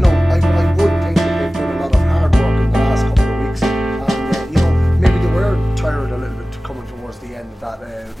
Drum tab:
RD |------------|------------|b-----------|
HH |x-x-x-x-x-x-|x-x-x-------|------------|
SD |------o-----|------o-ooo-|------------|
FT |------------|------------|o-----------|
BD |o---------o-|o---o-------|o-----------|